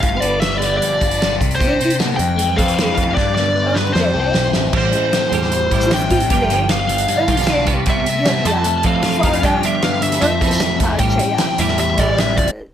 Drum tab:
CC |----------------|----------------|----------------|x---------------|
HH |x-x-x-x-x-xxx-xx|x-xxx-x-x-xxx-x-|----------------|--x-x-x-x-x-x-xx|
SD |----o-------o---|----o-------o---|o-o---o-o---o-o-|----o--o----o---|
BD |o---------o---o-|o---------o---o-|o---------------|o---------o---o-|

CC |----------------|----------------|----------------|----------------|
HH |x-x-x-xxx-xxx-x-|x-x-x-x-x-x-x-xx|x-x-x-xxx-xxx-x-|x-x-x-x-x-x-x-xx|
SD |----o-------o---|----o-------o---|----o--o----o---|----o--o----o---|
BD |o---------o---o-|o---------o---o-|o---------o---o-|o---------o---o-|